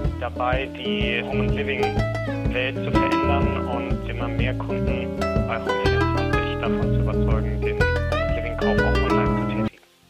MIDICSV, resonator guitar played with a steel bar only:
0, 0, Header, 1, 2, 480
1, 0, Start_track
1, 0, Tempo, 484653
1, 46, Time_signature, 4, 2, 24, 8
1, 9586, End_track
2, 0, Start_track
2, 0, Title_t, "Resonator guitar played with a steel bar"
2, 0, Program_c, 0, 25
2, 0, Note_on_c, 0, 64, 77
2, 183, Note_off_c, 0, 64, 0
2, 1810, Note_on_c, 0, 79, 78
2, 1959, Note_off_c, 0, 79, 0
2, 1970, Note_on_c, 0, 76, 67
2, 2113, Note_off_c, 0, 76, 0
2, 2125, Note_on_c, 0, 76, 60
2, 2302, Note_off_c, 0, 76, 0
2, 2302, Note_on_c, 0, 71, 62
2, 2909, Note_off_c, 0, 71, 0
2, 2922, Note_on_c, 0, 64, 69
2, 3074, Note_off_c, 0, 64, 0
2, 3086, Note_on_c, 0, 64, 83
2, 4011, Note_off_c, 0, 64, 0
2, 5164, Note_on_c, 0, 76, 87
2, 5626, Note_off_c, 0, 76, 0
2, 5634, Note_on_c, 0, 71, 75
2, 5791, Note_off_c, 0, 71, 0
2, 5799, Note_on_c, 0, 67, 83
2, 5948, Note_on_c, 0, 64, 66
2, 5953, Note_off_c, 0, 67, 0
2, 6107, Note_off_c, 0, 64, 0
2, 6114, Note_on_c, 0, 67, 73
2, 6265, Note_off_c, 0, 67, 0
2, 6269, Note_on_c, 0, 68, 82
2, 6740, Note_off_c, 0, 68, 0
2, 7732, Note_on_c, 0, 71, 80
2, 7882, Note_on_c, 0, 74, 69
2, 7883, Note_off_c, 0, 71, 0
2, 8037, Note_off_c, 0, 74, 0
2, 8041, Note_on_c, 0, 76, 78
2, 8509, Note_off_c, 0, 76, 0
2, 8532, Note_on_c, 0, 74, 71
2, 8684, Note_off_c, 0, 74, 0
2, 8699, Note_on_c, 0, 71, 74
2, 8848, Note_off_c, 0, 71, 0
2, 8863, Note_on_c, 0, 67, 80
2, 9006, Note_off_c, 0, 67, 0
2, 9010, Note_on_c, 0, 64, 78
2, 9586, Note_off_c, 0, 64, 0
2, 9586, End_track
0, 0, End_of_file